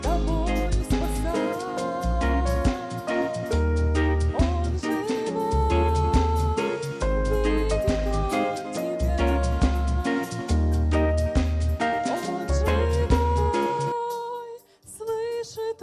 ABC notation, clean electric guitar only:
X:1
M:4/4
L:1/8
Q:"Swing 16ths" 1/4=69
K:Ab
V:1 name="Clean electric guitar"
z [EAc] z [EAc] z [DFB] z [DFB] | z [EGB] z [EGB] z [FAd] z [FAd] | z [EAc] z [EAc] z [DFB] z [DFB] | z [EGB] z [EGB] z [FAd] z [FAd] |]